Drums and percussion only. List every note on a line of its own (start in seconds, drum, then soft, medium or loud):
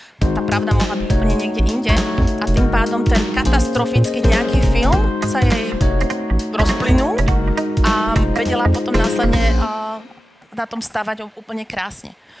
0.22 kick loud
0.22 closed hi-hat medium
0.51 closed hi-hat medium
0.71 kick medium
0.71 closed hi-hat soft
0.80 snare loud
0.80 clap medium
0.80 closed hi-hat medium
1.10 kick loud
1.10 closed hi-hat medium
1.30 closed hi-hat soft
1.40 closed hi-hat medium
1.69 closed hi-hat medium
1.89 kick medium
1.89 closed hi-hat medium
1.97 snare loud
1.97 clap medium
1.97 closed hi-hat medium
2.18 kick medium
2.27 closed hi-hat medium
2.47 closed hi-hat medium
2.57 kick loud
2.57 closed hi-hat medium
2.86 closed hi-hat medium
3.06 kick loud
3.06 closed hi-hat soft
3.15 snare loud
3.15 clap medium
3.15 closed hi-hat medium
3.45 closed hi-hat medium
3.65 closed hi-hat medium
3.75 closed hi-hat medium
4.04 closed hi-hat medium
4.24 kick medium
4.24 closed hi-hat medium
4.32 snare loud
4.32 clap medium
4.32 closed hi-hat medium
4.53 kick medium
4.62 kick medium
4.62 closed hi-hat medium
4.83 closed hi-hat medium
4.92 kick loud
4.92 closed hi-hat medium
5.22 closed hi-hat medium
5.42 kick medium
5.42 closed hi-hat soft
5.51 snare loud
5.51 clap medium
5.51 closed hi-hat medium
5.81 kick loud
5.81 closed hi-hat medium
6.01 closed hi-hat medium
6.10 closed hi-hat medium
6.39 closed hi-hat medium
6.59 kick medium
6.59 closed hi-hat soft
6.68 snare loud
6.68 clap medium
6.68 closed hi-hat medium
6.89 kick medium
6.98 closed hi-hat medium
7.18 closed hi-hat medium
7.28 kick loud
7.28 closed hi-hat medium
7.57 closed hi-hat medium
7.77 kick medium
7.77 closed hi-hat soft
7.86 snare loud
7.86 clap medium
7.86 closed hi-hat medium
8.16 kick loud
8.16 closed hi-hat medium
8.36 closed hi-hat medium
8.45 snare soft
8.45 closed hi-hat medium
8.74 closed hi-hat medium
8.94 snare medium
8.94 closed hi-hat medium
9.04 snare medium
9.04 closed hi-hat medium
9.33 kick loud
9.33 crash medium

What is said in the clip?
tá pravda mohla byť úplne niekde inde a tým pádom ten katastrofický nejaký film sa jej rozplynul a vedela potom následne uh, na tom stavať úplne krásne.